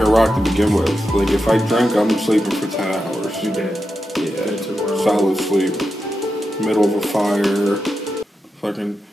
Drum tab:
CC |------------------------------------------------------------------------------------------------|x-----------------------------------------------------------------------------------------------|------------------------------------------------------------------------------------------------|------------------------------------------------------------------------------------------------|
HH |x-----x-----x-----------x--x--x--x--o-----x-----x-----x-----x-----x-----x-----x-----x-----x-----|x-----x-----x-----------x---x---x---x---x---x---x-----x-----x-----x-----x-----------x-----x-----|x-----x-----x-----------x---x---x---x---x---x---x-----x-----x-----x-----x-----------x-----x-----|x-----x-----x-----------x---x---x---x---x---x---x-----x-----x-----x-----x-----------x-----x-----|
SD |------------------------o-----------------------o-----------------------o-----------------------|------------------------o-----------------------o-----------------------------------------------|------------------------------------------------o-----------------------------------------------|------------------------o-----------------------o-----------------------------------------------|

CC |------------------------------------------------------------------------------------------------|
HH |x-----x-----x-----------x--x--x--x--o-----x-----x-----x-----x-----x-----x-----x-----x-----x-----|
SD |------------------------o-----------------------o-----------------------o-----------------------|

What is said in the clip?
a rock to begin with. Like if I drink, I'm sleeping for ten hours. You did. Yeah, Dead to world. solid sleep. Middle of a fire, fucking